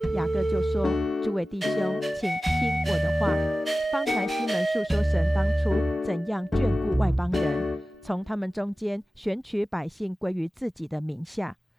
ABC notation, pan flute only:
X:1
M:3/4
L:1/16
Q:1/4=74
K:none
V:1 name="Pan flute"
A6- A z _e2 d ^f | ^f2 d4 _e2 f g e2 | d8 z4 | d2 z8 z2 |]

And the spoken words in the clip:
雅各就说：“诸位弟兄，请听我的话。方才西门述说神当初怎样眷顾外邦人，从他们中间选取百姓归于自己的名下。